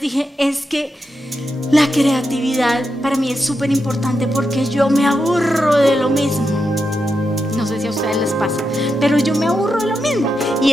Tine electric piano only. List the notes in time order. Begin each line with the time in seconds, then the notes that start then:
5.83 D#4 G4
5.87 G#4 C5
7.97 D#4 G4 G#4 C5
8.25 C#4 F4 G#4
8.31 C5
10.24 C#4 F4 G#4 C5
10.39 C#4 F4 G#4 A#4